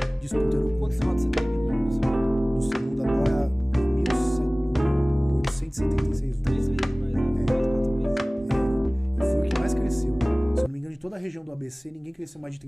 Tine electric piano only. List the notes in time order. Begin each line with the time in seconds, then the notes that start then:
0.31 A3 D4 D#4
0.36 G4
0.99 A3 C4 D4
1.04 F4
1.69 A3 C4 D4
1.73 E4
2.02 A3 C4 E4
2.07 F#4
2.14 G4
3.04 A3 C4 E4
3.09 G4
3.73 A#3 D4 F4
3.78 G4
4.07 B3 C4 E4
4.12 F#4
4.75 C#3 A#3 D#4 E4
4.80 G#4
4.85 F4
5.77 F2 A3 D4 D#4
5.82 G4
6.45 F2 A3 C4 D4
6.49 G4
7.13 F2 A3 C4 D4
7.18 F4
7.48 A3 C4 E4
7.53 F#4
7.60 G4
8.49 A3 C4 E4
8.54 G4
9.18 A#3 D4 F4
9.23 G4
9.52 B3 C4 E4
9.57 F#4
10.21 A#3 D#4 E4
10.26 G#4
10.31 F4